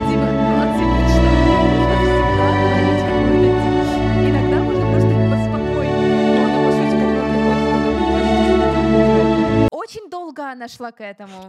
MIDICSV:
0, 0, Header, 1, 10, 480
1, 0, Start_track
1, 0, Key_signature, 2, "major"
1, 0, Tempo, 775194
1, 454, Time_signature, 3, 2, 24, 8
1, 1904, Tempo, 827586
1, 3344, Tempo, 804290
1, 4304, Tempo, 768246
1, 5875, End_track
2, 0, Start_track
2, 0, Title_t, "Flute section"
2, 0, Program_c, 0, 73
2, 0, Note_on_c, 0, 81, 56
2, 429, Note_off_c, 0, 81, 0
2, 464, Note_on_c, 0, 83, 70
2, 1752, Note_off_c, 0, 83, 0
2, 1912, Note_on_c, 0, 81, 68
2, 4769, Note_off_c, 0, 81, 0
2, 4791, Note_on_c, 0, 81, 69
2, 5875, Note_off_c, 0, 81, 0
2, 5875, End_track
3, 0, Start_track
3, 0, Title_t, "Violin section"
3, 0, Program_c, 1, 48
3, 0, Note_on_c, 1, 73, 70
3, 336, Note_off_c, 1, 73, 0
3, 340, Note_on_c, 1, 74, 64
3, 449, Note_on_c, 1, 76, 101
3, 456, Note_off_c, 1, 74, 0
3, 1152, Note_off_c, 1, 76, 0
3, 1168, Note_on_c, 1, 78, 66
3, 1406, Note_off_c, 1, 78, 0
3, 1409, Note_on_c, 1, 79, 83
3, 1901, Note_on_c, 1, 78, 77
3, 1904, Note_off_c, 1, 79, 0
3, 3077, Note_off_c, 1, 78, 0
3, 3339, Note_on_c, 1, 78, 81
3, 4041, Note_off_c, 1, 78, 0
3, 4067, Note_on_c, 1, 79, 63
3, 4304, Note_off_c, 1, 79, 0
3, 4306, Note_on_c, 1, 81, 73
3, 4785, Note_on_c, 1, 78, 101
3, 4791, Note_off_c, 1, 81, 0
3, 5262, Note_off_c, 1, 78, 0
3, 5274, Note_on_c, 1, 76, 77
3, 5739, Note_off_c, 1, 76, 0
3, 5747, Note_on_c, 1, 73, 89
3, 5875, Note_off_c, 1, 73, 0
3, 5875, End_track
4, 0, Start_track
4, 0, Title_t, "Violin section"
4, 0, Program_c, 2, 48
4, 0, Note_on_c, 2, 69, 58
4, 0, Note_on_c, 2, 81, 58
4, 205, Note_off_c, 2, 69, 0
4, 206, Note_off_c, 2, 81, 0
4, 222, Note_on_c, 2, 81, 60
4, 223, Note_on_c, 2, 69, 59
4, 451, Note_off_c, 2, 81, 0
4, 452, Note_off_c, 2, 69, 0
4, 691, Note_on_c, 2, 74, 61
4, 692, Note_on_c, 2, 83, 65
4, 1160, Note_off_c, 2, 74, 0
4, 1160, Note_off_c, 2, 83, 0
4, 1167, Note_on_c, 2, 74, 63
4, 1170, Note_on_c, 2, 83, 69
4, 1396, Note_off_c, 2, 74, 0
4, 1401, Note_off_c, 2, 83, 0
4, 1404, Note_on_c, 2, 74, 58
4, 1408, Note_on_c, 2, 83, 56
4, 1648, Note_off_c, 2, 74, 0
4, 1650, Note_off_c, 2, 83, 0
4, 1654, Note_on_c, 2, 74, 56
4, 1663, Note_on_c, 2, 83, 64
4, 1899, Note_off_c, 2, 74, 0
4, 1904, Note_off_c, 2, 83, 0
4, 2142, Note_on_c, 2, 81, 51
4, 2148, Note_on_c, 2, 74, 52
4, 2332, Note_off_c, 2, 81, 0
4, 2335, Note_off_c, 2, 74, 0
4, 2368, Note_on_c, 2, 76, 70
4, 2599, Note_off_c, 2, 76, 0
4, 2609, Note_on_c, 2, 74, 59
4, 2850, Note_on_c, 2, 73, 63
4, 2854, Note_off_c, 2, 74, 0
4, 3097, Note_off_c, 2, 73, 0
4, 3099, Note_on_c, 2, 76, 69
4, 3338, Note_on_c, 2, 74, 64
4, 3340, Note_on_c, 2, 81, 66
4, 3343, Note_off_c, 2, 76, 0
4, 4278, Note_off_c, 2, 74, 0
4, 4279, Note_off_c, 2, 81, 0
4, 4301, Note_on_c, 2, 74, 59
4, 4305, Note_on_c, 2, 81, 60
4, 4766, Note_off_c, 2, 81, 0
4, 4774, Note_on_c, 2, 81, 65
4, 4777, Note_on_c, 2, 76, 67
4, 4779, Note_off_c, 2, 74, 0
4, 5256, Note_off_c, 2, 81, 0
4, 5258, Note_off_c, 2, 76, 0
4, 5268, Note_on_c, 2, 81, 66
4, 5270, Note_on_c, 2, 76, 66
4, 5728, Note_off_c, 2, 76, 0
4, 5730, Note_off_c, 2, 81, 0
4, 5735, Note_on_c, 2, 76, 78
4, 5738, Note_on_c, 2, 81, 70
4, 5875, Note_off_c, 2, 76, 0
4, 5875, Note_off_c, 2, 81, 0
4, 5875, End_track
5, 0, Start_track
5, 0, Title_t, "Clarinet"
5, 0, Program_c, 3, 71
5, 0, Note_on_c, 3, 76, 55
5, 430, Note_off_c, 3, 76, 0
5, 456, Note_on_c, 3, 74, 77
5, 2671, Note_off_c, 3, 74, 0
5, 2849, Note_on_c, 3, 73, 52
5, 3122, Note_off_c, 3, 73, 0
5, 3344, Note_on_c, 3, 74, 57
5, 4765, Note_off_c, 3, 74, 0
5, 4788, Note_on_c, 3, 76, 71
5, 5875, Note_off_c, 3, 76, 0
5, 5875, End_track
6, 0, Start_track
6, 0, Title_t, "Cello section"
6, 0, Program_c, 4, 48
6, 0, Note_on_c, 4, 61, 79
6, 339, Note_on_c, 4, 62, 84
6, 340, Note_off_c, 4, 61, 0
6, 454, Note_on_c, 4, 64, 102
6, 456, Note_off_c, 4, 62, 0
6, 1155, Note_off_c, 4, 64, 0
6, 1171, Note_on_c, 4, 66, 79
6, 1407, Note_on_c, 4, 67, 93
6, 1412, Note_off_c, 4, 66, 0
6, 1897, Note_on_c, 4, 66, 84
6, 1903, Note_off_c, 4, 67, 0
6, 3075, Note_off_c, 4, 66, 0
6, 3340, Note_on_c, 4, 66, 83
6, 4042, Note_off_c, 4, 66, 0
6, 4068, Note_on_c, 4, 67, 74
6, 4302, Note_on_c, 4, 69, 85
6, 4305, Note_off_c, 4, 67, 0
6, 4789, Note_off_c, 4, 69, 0
6, 4792, Note_on_c, 4, 66, 92
6, 5265, Note_off_c, 4, 66, 0
6, 5280, Note_on_c, 4, 64, 87
6, 5748, Note_on_c, 4, 61, 102
6, 5752, Note_off_c, 4, 64, 0
6, 5875, Note_off_c, 4, 61, 0
6, 5875, End_track
7, 0, Start_track
7, 0, Title_t, "French horn section"
7, 0, Program_c, 5, 60
7, 460, Note_on_c, 5, 62, 64
7, 462, Note_on_c, 5, 59, 66
7, 1390, Note_off_c, 5, 59, 0
7, 1390, Note_off_c, 5, 62, 0
7, 1408, Note_on_c, 5, 59, 70
7, 1409, Note_on_c, 5, 62, 60
7, 1894, Note_off_c, 5, 59, 0
7, 1894, Note_off_c, 5, 62, 0
7, 1903, Note_on_c, 5, 57, 65
7, 1907, Note_on_c, 5, 62, 57
7, 2843, Note_off_c, 5, 62, 0
7, 2853, Note_off_c, 5, 57, 0
7, 2860, Note_on_c, 5, 57, 56
7, 2862, Note_on_c, 5, 61, 55
7, 3142, Note_off_c, 5, 57, 0
7, 3143, Note_off_c, 5, 61, 0
7, 3348, Note_on_c, 5, 62, 52
7, 3350, Note_on_c, 5, 57, 51
7, 4283, Note_off_c, 5, 62, 0
7, 4284, Note_off_c, 5, 57, 0
7, 4304, Note_on_c, 5, 57, 60
7, 4307, Note_on_c, 5, 62, 53
7, 4780, Note_off_c, 5, 57, 0
7, 4782, Note_off_c, 5, 62, 0
7, 4786, Note_on_c, 5, 64, 64
7, 4787, Note_on_c, 5, 57, 58
7, 5260, Note_off_c, 5, 64, 0
7, 5261, Note_off_c, 5, 57, 0
7, 5267, Note_on_c, 5, 64, 64
7, 5269, Note_on_c, 5, 57, 63
7, 5736, Note_off_c, 5, 64, 0
7, 5737, Note_off_c, 5, 57, 0
7, 5744, Note_on_c, 5, 57, 67
7, 5746, Note_on_c, 5, 64, 71
7, 5875, Note_off_c, 5, 57, 0
7, 5875, Note_off_c, 5, 64, 0
7, 5875, End_track
8, 0, Start_track
8, 0, Title_t, "Viola section"
8, 0, Program_c, 6, 48
8, 0, Note_on_c, 6, 57, 50
8, 0, Note_on_c, 6, 64, 50
8, 211, Note_off_c, 6, 57, 0
8, 211, Note_off_c, 6, 64, 0
8, 217, Note_on_c, 6, 64, 58
8, 221, Note_on_c, 6, 57, 57
8, 449, Note_off_c, 6, 64, 0
8, 450, Note_off_c, 6, 57, 0
8, 685, Note_on_c, 6, 54, 57
8, 688, Note_on_c, 6, 62, 54
8, 1157, Note_off_c, 6, 54, 0
8, 1158, Note_off_c, 6, 62, 0
8, 1168, Note_on_c, 6, 54, 54
8, 1168, Note_on_c, 6, 62, 54
8, 1399, Note_off_c, 6, 54, 0
8, 1402, Note_off_c, 6, 62, 0
8, 1406, Note_on_c, 6, 54, 57
8, 1410, Note_on_c, 6, 62, 61
8, 1643, Note_off_c, 6, 54, 0
8, 1647, Note_off_c, 6, 62, 0
8, 1651, Note_on_c, 6, 54, 55
8, 1654, Note_on_c, 6, 62, 58
8, 1897, Note_off_c, 6, 54, 0
8, 1899, Note_off_c, 6, 62, 0
8, 2145, Note_on_c, 6, 54, 54
8, 2145, Note_on_c, 6, 62, 51
8, 2615, Note_off_c, 6, 62, 0
8, 2616, Note_off_c, 6, 54, 0
8, 2623, Note_on_c, 6, 54, 47
8, 2624, Note_on_c, 6, 62, 45
8, 2854, Note_on_c, 6, 57, 50
8, 2856, Note_off_c, 6, 54, 0
8, 2856, Note_off_c, 6, 62, 0
8, 2857, Note_on_c, 6, 64, 48
8, 3087, Note_off_c, 6, 57, 0
8, 3089, Note_off_c, 6, 64, 0
8, 3094, Note_on_c, 6, 57, 47
8, 3096, Note_on_c, 6, 64, 44
8, 3325, Note_off_c, 6, 57, 0
8, 3332, Note_on_c, 6, 57, 52
8, 3334, Note_on_c, 6, 66, 62
8, 3337, Note_off_c, 6, 64, 0
8, 4275, Note_off_c, 6, 57, 0
8, 4275, Note_off_c, 6, 66, 0
8, 4302, Note_on_c, 6, 57, 61
8, 4304, Note_on_c, 6, 66, 60
8, 4779, Note_off_c, 6, 57, 0
8, 4780, Note_off_c, 6, 66, 0
8, 4795, Note_on_c, 6, 69, 63
8, 4796, Note_on_c, 6, 57, 61
8, 5264, Note_off_c, 6, 57, 0
8, 5265, Note_off_c, 6, 69, 0
8, 5271, Note_on_c, 6, 57, 77
8, 5272, Note_on_c, 6, 69, 74
8, 5738, Note_off_c, 6, 57, 0
8, 5738, Note_off_c, 6, 69, 0
8, 5747, Note_on_c, 6, 69, 70
8, 5750, Note_on_c, 6, 57, 75
8, 5875, Note_off_c, 6, 57, 0
8, 5875, Note_off_c, 6, 69, 0
8, 5875, End_track
9, 0, Start_track
9, 0, Title_t, "Bassoon"
9, 0, Program_c, 7, 70
9, 0, Note_on_c, 7, 57, 50
9, 429, Note_off_c, 7, 57, 0
9, 455, Note_on_c, 7, 54, 65
9, 2671, Note_off_c, 7, 54, 0
9, 2865, Note_on_c, 7, 57, 59
9, 4767, Note_off_c, 7, 57, 0
9, 4791, Note_on_c, 7, 57, 59
9, 5875, Note_off_c, 7, 57, 0
9, 5875, End_track
10, 0, Start_track
10, 0, Title_t, "Double bass section"
10, 0, Program_c, 8, 48
10, 0, Note_on_c, 8, 37, 66
10, 400, Note_off_c, 8, 37, 0
10, 460, Note_on_c, 8, 35, 86
10, 876, Note_off_c, 8, 35, 0
10, 928, Note_on_c, 8, 35, 84
10, 1353, Note_off_c, 8, 35, 0
10, 1408, Note_on_c, 8, 31, 70
10, 1845, Note_off_c, 8, 31, 0
10, 1905, Note_on_c, 8, 33, 72
10, 2328, Note_off_c, 8, 33, 0
10, 2381, Note_on_c, 8, 33, 70
10, 2803, Note_off_c, 8, 33, 0
10, 2862, Note_on_c, 8, 33, 56
10, 3288, Note_off_c, 8, 33, 0
10, 3341, Note_on_c, 8, 38, 67
10, 4763, Note_off_c, 8, 38, 0
10, 4789, Note_on_c, 8, 37, 65
10, 5729, Note_off_c, 8, 37, 0
10, 5753, Note_on_c, 8, 33, 63
10, 5875, Note_off_c, 8, 33, 0
10, 5875, End_track
0, 0, End_of_file